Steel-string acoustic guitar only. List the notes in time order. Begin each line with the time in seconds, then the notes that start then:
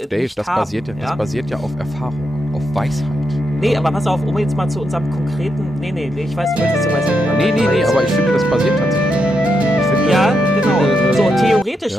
6.56 D2 A2 F3 A3 D4 E4
6.89 F3 A3 D4 E4
7.06 D2 A2 F3 A3 D4 E4
7.40 F3 A3 D4 E4
7.58 D2 A2 F3 A3 D4 E4
7.91 F3 A3 D4 E4
8.08 C3 E3 G3 C4 D4
8.43 E3 G3 C4 D4
8.59 C3 E3 G3 C4 D4
8.95 E3 G3 C4 D4
9.12 C3 E3 G3 C4 D4
9.44 E3 G3 C4 D4
9.60 B2 G3 A3 B3 D4
9.95 G3 A3 B3 D4
10.11 B2 G3 A3 B3 D4
10.45 G3 A3 B3 D4
10.63 B2 G3 A3 B3 D4
10.96 G3 A3 B3 D4
11.12 C3 E3 G3 C4 E4
11.46 E3 G3 C4 E4